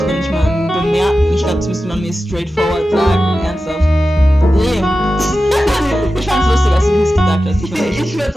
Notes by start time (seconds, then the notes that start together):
Already playing: C4
0.06 C#2 C#4
0.32 D#4
0.42 G#2 E4
0.69 F#4
0.81 C#2 G#4
1.17 D#2
1.43 A3 D#4 G#4 C#5
1.56 A#2
1.92 G#2
2.30 D#2
2.57 A4
2.69 E2
2.73 G#4
2.92 G#3 C#4 F#4 A#4
2.97 G4
3.06 F#2
3.10 F#4
3.34 E4
3.42 E2 D#4
3.67 D#4, muted upright bass stroke
3.80 D#2
4.17 C#2
4.41 F#3 A#3 E4 A4
4.53 F#1
4.82 F#4
4.91 G#1
5.29 C#2 G#4
5.67 A1 F#4
5.91 A#3 E4 A4 D#5
6.04 G#1
6.31 F#4
6.41 C#2
6.79 D#2 G#4
7.15 F#2 F#4
7.53 G#2
7.78 G#3 C#4 F#4 A#4
7.91 A#2
8.27 D#3